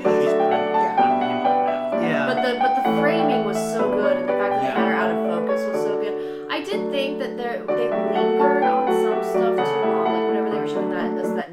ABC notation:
X:1
M:4/4
L:1/16
Q:1/4=127
K:D
V:1 name="Grand piano"
[FAd]2 e g [Adf]2 a2 g e f2 [Bdg]2 e2 | d f e2 f2 g2 f d e g f2 e2 | B d c2 [GBd]2 g e f2 e2 d B c2 | [FAd]12 z4 |
[Fd]2 [Ge]2 [Af]2 [ca]2 [Bg]2 [Af]2 [Ge]2 [Fd]2 | [Af]2 [Ge]2 [Af]8- [Af]2 z2 |]
V:2 name="Grand piano"
[D,F,A,D]8 [B,,G,B,D]8 | [_B,,G,D]8 [A,,E,A,C]8 | [B,,G,D]8 [A,,G,A,C]8 | D,8 [F,A,D]8 |
D,2 [F,A,F]2 [F,A,F]2 [F,A,F]2 A,,2 [F,A,F]2 [F,A,F]2 [F,A,]2 | C,2 [A,E]2 [A,E]2 [A,E]2 D,2 [F,A,D]2 [F,A,D]2 [F,A,D]2 |]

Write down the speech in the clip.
is. She's Paimon. Yeah. Uh, Paimon now. yeah. But the but the framing was so good, and the fact that they had her out of focus was so good. I did think that they they lingered on some stuff too long. Like whenever they were showing that us that